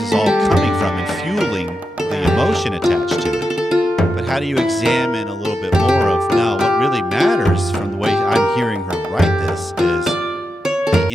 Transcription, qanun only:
Already playing: G4 A#4
0.12 A4
0.26 G4
0.57 D4
1.41 A#4
2.00 A4
2.27 G4
2.84 F4
3.11 A4
3.18 A4
3.25 A4
3.33 A4
3.42 A4
3.50 A4
3.58 A4
3.71 F4
4.58 E4
4.85 A#4
5.45 A4
5.75 G4
5.80 A4
5.88 G4
6.32 F4
6.61 G4
7.11 G4
7.20 F4
8.06 G4
8.36 A#4
8.93 A4
9.22 G4
9.79 F4
10.07 D5
10.65 C#5
10.87 A4
10.94 A#4

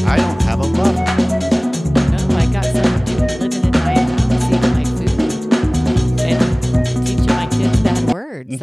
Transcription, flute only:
0.18 A5
0.96 F#5
1.30 E5
1.41 E5
2.63 D#5
2.74 D#5
3.19 D#5
3.85 F#5
4.40 A5
4.52 A5
6.18 D#5
6.29 D#5
6.73 D#5
7.29 A5
8.08 F#5

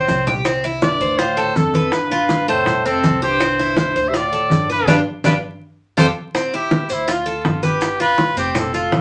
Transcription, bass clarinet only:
Already playing: A2
0.83 G2
1.19 A2
1.55 F2
1.92 G2
2.49 A2
2.85 F2
3.22 G2
3.78 G2
4.08 C3
4.16 A2
4.71 G2
4.88 G2
5.26 G2
5.99 F2

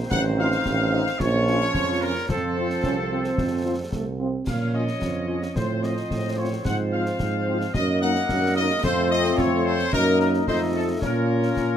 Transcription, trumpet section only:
0.10 F#5
0.38 F5
1.19 C#5
2.02 A#4
2.29 A4
4.47 F5
4.74 D#5
5.56 C5
5.84 D#5
6.38 C#5
6.65 F#5
6.93 F5
7.74 D#5
8.02 F#5
8.57 D#5
8.84 C5
9.11 D#5
9.38 C#5
9.65 C5
9.93 A#4
10.21 A#4
10.48 C5
10.76 A4
11.04 A#4

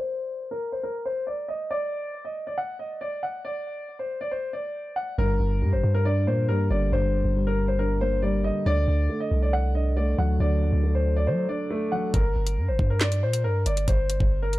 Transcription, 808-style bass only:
5.18 G1
5.40 G1
5.62 G2
5.73 G1
5.83 G2
6.27 A#2
6.49 G2
6.70 G1
6.92 G1
7.25 G1
8.66 D2
8.88 D2
9.31 C2
10.18 D2
10.40 D2
10.62 D#2
10.73 D2
11.27 F#3
12.14 G1
12.36 G1
12.57 G2
12.68 G1
12.79 G2
13.23 A#2
13.44 G2
13.66 G1
13.88 G1
14.20 G1

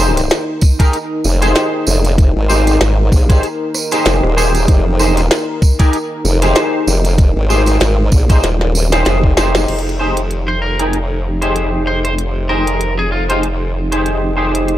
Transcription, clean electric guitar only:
0.00 D#4 G4 G#4 C5
0.79 D#4 G4 G#4 A#4
1.42 D#4 G4 G#4 C5
2.49 D#4 G4 G#4 C5
3.29 D#4 G4 G#4 C5
3.92 D#4 G4 G#4 C5
4.37 D#4 G4 G#4 C5
4.99 D#4 G4 G#4 C5
5.79 D#4 G4 G#4 A#4
6.42 D#4 G4 G#4 C5
7.49 D#4 G4 G#4 C5
8.29 D#4 G4 G#4 C5
8.92 D#4 G4 G#4 C5
9.37 D#4 G4 G#4 C5
9.99 D#4 G4 G#4 C5
10.79 D#4 G4 G#4 A#4
11.42 D#4 G4 G#4 C5
12.49 D#4 G4 G#4 C5
13.29 D#4 G4 G#4 C5
13.92 D#4 G4 G#4 C5
14.37 D#4 G4 G#4 C5

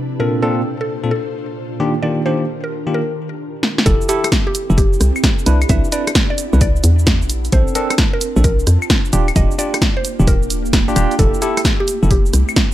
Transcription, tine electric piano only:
0.20 A#2 C4 D4 F4 A4
0.42 A#2 C4 D4 F4 A4
1.04 A#2 C4 D4 F4 A4
1.80 D#3 A#3 D4 F4 G4
2.03 D#3 A#3 D4 F4 G4
2.26 D#3 A#3 D4 F4 G4
2.87 D#3 A#3 D4 F4 G4
3.86 E4 G4 A4
4.09 E4 G4 A4
4.70 E4 G4 A4
5.46 D4 E4 B4
5.69 D4 E4 B4
5.92 D4 E4 B4
6.53 D4 E4 B4
7.53 C4 D4 A4
7.75 C4 D4 A4
8.36 C4 D4 A4
9.13 D4 F4 G4
9.36 D4 F4 G4
9.59 D4 F4 G4
10.20 D4 F4 G4
10.88 D4 F4 G4
10.96 D4 F4 G4
11.19 E4 G4 A4
11.42 E4 G4 A4
12.03 E4 G4 A4

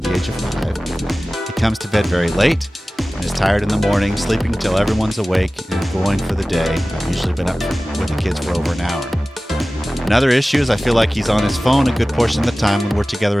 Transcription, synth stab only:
0.05 E4 G4 B4
1.33 E4 G4 B4
1.94 E4 G4 A4
3.82 E4 G4 B4
5.71 E4 G4 A4
6.53 E4 G4 E5
6.66 E4 G4 B4
7.60 E4 F4 D5
8.89 E4 F4 D5
9.49 E4 F4 C5
11.38 E4 F4 D5
12.67 E4 F4 D5

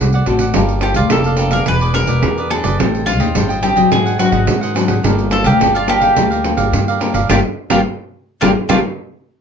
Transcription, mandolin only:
0.83 G4
0.96 F4
1.12 A4
1.53 A#4
1.68 B4
1.95 A#4
2.51 A4
3.06 F4
3.63 G4
3.92 G#4
4.19 F#4
5.32 A4
5.46 G4
5.76 F4
5.89 G4
7.30 F4 G4 A#4
7.70 F4 G4 A#4
8.41 F4 G4 A#4
8.69 F4 G4 A#4

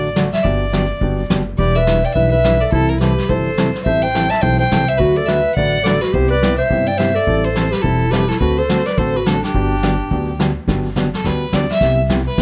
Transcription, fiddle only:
Already playing: D5
0.33 E5
0.43 D5
1.58 D5
1.76 E5
2.05 G5
2.14 E5
2.31 E5
2.61 D5
2.73 A4
2.89 A#4
3.00 B4
3.29 C5
3.84 E5
4.02 G5
4.30 A5
4.42 G5
4.60 G5
4.88 E5
4.98 B4
5.16 D5
5.26 E5
5.55 F#5
5.84 D5
6.02 B4
6.14 C5
6.30 D5
6.59 E5
6.87 G5
6.98 E5
7.16 D5
7.44 C5
7.72 B4
7.81 A4
8.11 B4
8.29 A4
8.39 B4
8.57 C5
8.86 D5
8.98 C5
9.16 B4
9.26 A4
9.44 G4
11.15 A4
11.26 B4
11.55 D5
11.72 E5
12.27 B4

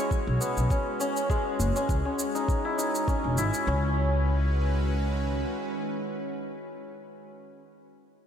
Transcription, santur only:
Already playing: G#3 C#4 E4 C#5
0.41 B3
0.71 C#4
1.00 C#4
1.30 G#3
1.76 C#4
2.05 C#4
2.35 D#4
2.65 E4
2.78 D#4
3.08 C#4
3.38 E4
3.68 C#4

